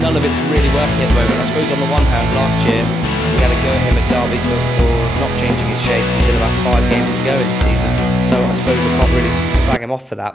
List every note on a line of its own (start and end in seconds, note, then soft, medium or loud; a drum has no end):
0.00 0.19 E2 medium
0.00 0.35 E2 medium
0.00 0.19 B2 medium
0.00 0.20 B2 medium
0.00 0.56 E3 loud
0.00 0.20 G#3 medium
0.00 0.21 B3 medium
0.00 0.58 E4 medium
0.22 0.55 E2 medium
0.22 0.56 B2 medium
0.22 0.56 E3 medium
0.56 1.02 A1 medium
0.56 3.36 A2 medium
0.56 0.91 A2 medium
0.56 3.37 E3 medium
0.56 0.91 E3 medium
0.56 3.37 A3 medium
0.56 0.91 A3 medium
0.56 3.38 C#4 medium
0.56 3.38 E4 loud
0.56 kick loud
0.56 open hi-hat medium
0.92 1.24 A2 medium
0.92 1.24 E3 medium
1.10 1.40 A2 medium
1.10 kick medium
1.10 snare soft
1.28 1.60 A2 medium
1.28 1.60 E3 medium
1.28 snare loud
1.28 open hi-hat soft
1.62 1.94 A2 medium
1.62 1.94 E3 medium
1.98 2.88 A1 medium
1.98 2.30 A2 medium
1.98 2.30 E3 medium
1.98 kick loud
1.98 open hi-hat soft
2.32 2.65 A2 medium
2.32 2.65 E3 medium
2.67 3.00 A2 medium
2.67 3.01 E3 medium
2.67 snare loud
2.67 open hi-hat medium
3.03 3.19 C#2 medium
3.03 3.37 A2 medium
3.03 3.37 E3 medium
3.03 3.37 A3 medium
3.21 3.37 D#2 medium
3.37 3.83 E1 medium
3.37 4.09 E2 medium
3.37 3.72 E2 medium
3.37 4.09 B2 medium
3.37 3.72 B2 medium
3.37 4.07 E3 medium
3.37 3.73 E3 medium
3.37 4.08 G#3 medium
3.37 4.10 B3 medium
3.37 5.84 E4 medium
3.37 4.10 G#4 medium
3.37 kick loud
3.37 open hi-hat soft
3.74 4.06 E2 medium
3.74 4.06 B2 medium
3.91 4.66 E1 medium
3.91 kick medium
4.08 4.41 E2 medium
4.08 4.41 B2 medium
4.08 4.44 E3 medium
4.08 4.45 G#3 medium
4.08 4.44 B3 medium
4.08 4.43 G#4 medium
4.08 snare loud
4.08 open hi-hat soft
4.44 4.76 E2 medium
4.44 4.77 B2 medium
4.44 4.78 E3 medium
4.44 4.79 G#3 soft
4.44 4.80 B3 medium
4.44 4.80 G#4 medium
4.78 5.69 E1 medium
4.78 5.12 E2 medium
4.78 5.12 B2 medium
4.78 5.15 E3 medium
4.78 5.14 G#3 medium
4.78 5.13 B3 medium
4.78 5.12 G#4 medium
4.78 kick loud
4.78 open hi-hat soft
5.13 5.47 E2 medium
5.13 5.48 B2 medium
5.13 5.48 E3 soft
5.13 5.49 G#3 medium
5.13 5.50 B3 medium
5.13 5.50 G#4 medium
5.49 5.82 E2 medium
5.49 5.83 B2 medium
5.49 5.85 E3 medium
5.49 5.86 G#3 medium
5.49 5.85 B3 medium
5.49 5.85 G#4 medium
5.49 snare loud
5.49 open hi-hat medium
5.68 snare soft
5.84 6.59 B1 loud
5.84 6.19 B2 medium
5.84 6.92 B2 medium
5.84 6.89 F#3 medium
5.84 6.19 F#3 medium
5.84 6.91 B3 medium
5.84 6.20 B3 medium
5.84 6.91 D#4 medium
5.84 6.91 F#4 medium
6.20 6.54 B2 medium
6.20 6.54 F#3 medium
6.20 6.55 B3 medium
6.20 kick loud
6.20 open hi-hat medium
6.58 6.89 B2 medium
6.58 6.88 F#3 medium
6.73 7.03 B2 medium
6.73 kick medium
6.90 7.24 B2 medium
6.90 7.26 F#3 medium
6.90 7.24 F#3 medium
6.90 7.27 B3 medium
6.90 7.26 D#4 medium
6.90 7.24 F#4 medium
6.90 snare medium
6.90 open hi-hat soft
7.25 7.59 B2 medium
7.25 7.59 F#3 medium
7.25 7.60 B3 soft
7.25 7.62 D#4 medium
7.25 7.61 F#4 medium
7.61 8.51 B1 medium
7.61 7.94 B2 medium
7.61 7.97 F#3 medium
7.61 7.94 F#3 medium
7.61 7.97 B3 medium
7.61 7.97 D#4 medium
7.61 7.95 F#4 medium
7.61 kick loud
7.61 open hi-hat soft
7.96 8.29 B2 medium
7.96 8.29 F#3 medium
7.96 8.31 B3 soft
7.96 8.31 D#4 medium
7.96 8.32 F#4 medium
8.31 8.64 B2 medium
8.31 8.67 F#3 medium
8.31 8.64 F#3 medium
8.31 8.66 B3 medium
8.31 8.67 D#4 medium
8.31 8.66 F#4 medium
8.31 snare loud
8.31 open hi-hat soft
8.66 8.97 E2 medium
8.66 9.01 E2 medium
8.66 9.73 E2 medium
8.66 9.73 B2 medium
8.66 9.01 B2 medium
8.66 9.70 E3 medium
8.66 9.01 E3 medium
8.66 9.72 G#3 medium
8.66 9.73 B3 medium
8.66 9.72 E4 medium
9.02 9.47 E2 medium
9.02 9.36 E2 medium
9.02 9.36 B2 medium
9.02 9.37 E3 medium
9.02 kick loud
9.02 open hi-hat soft
9.39 9.70 E2 medium
9.39 9.70 B2 medium
9.54 9.77 E2 medium
9.54 kick medium
9.72 9.77 E3 medium
9.72 9.77 G#3 medium
9.72 snare loud
9.72 open hi-hat soft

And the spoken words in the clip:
None of it's really working at the moment. I suppose on the one hand, last year, we had a go at him at Derby for, for not changing his shape until about five games to go in the season. So I suppose I can't really slag him off for that.